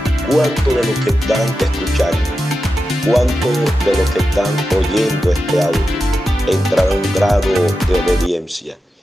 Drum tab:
HH |-xox-xox-xox-xox|-xox-xox-xox-xox|-xox-xox-xox-xox|-xox-xox-xox-xox|
SH |xxxxxxxxxxxxxxxx|xxxxxxxxxxxxxxxx|xxxxxxxxxxxxxxxx|xxxxxxxxxxxxxxxx|
CP |----x-------x---|----x-------x---|----x-------x---|----x-------x---|
SD |----o-------o---|----o-------o---|----o-------o---|----o-------o---|
BD |o---o---o---o---|o---o---o---o---|o---o---o---o---|o---o---o---o---|